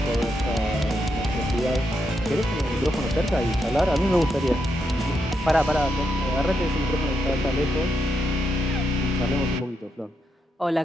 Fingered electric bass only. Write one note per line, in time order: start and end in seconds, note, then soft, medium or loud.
0.00 0.16 G1 loud
0.22 0.36 G1 medium
0.40 0.53 C1 medium
0.56 0.70 D1 medium
0.73 0.86 D2 medium
0.89 1.03 A1 medium
1.07 1.20 D1 medium
1.25 1.38 C1 medium
1.41 1.54 C1 medium
1.57 1.71 G1 medium
1.75 1.88 A1 medium
1.91 2.05 A1 medium
2.08 2.22 A1 medium
2.26 2.53 A1 medium
2.60 2.87 B0 loud
2.94 3.07 B0 medium
3.11 3.24 F#1 medium
3.28 3.42 B0 medium
3.44 3.58 B1 medium
3.61 3.75 F#1 medium
3.79 3.96 D#1 medium
3.96 4.10 E1 loud
4.13 4.26 E1 medium
4.30 4.44 E2 medium
4.47 4.61 E1 medium
4.65 4.78 E2 medium
4.81 4.94 E1 medium
4.97 5.25 A#1 medium
5.33 5.42 B0 medium
5.49 9.51 B0 medium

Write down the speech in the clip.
toda esta monstruosidad. ¿Querés tener un micrófono cerca y charlar? A mí me gustaría. Para, para, agarrate de ese micrófono que está allá lejos y charlemos un poquito, Flor. Hola,